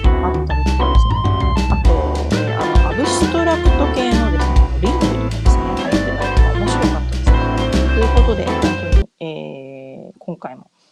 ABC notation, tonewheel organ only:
X:1
M:4/4
L:1/8
Q:"Swing" 1/4=133
K:Dmix
V:1 name="Tonewheel organ"
[A,B,CEF] z2 [G,B,^CEF] z4 | z4 z [A,B,CEF] z2 | [A,B,CEF] z4 z [A,B,CEA] z | [A,B,CEF]3 z2 [A,B,CEF] z2 |
[A,CDEF]3 z2 [A,B,CEA] z2 |]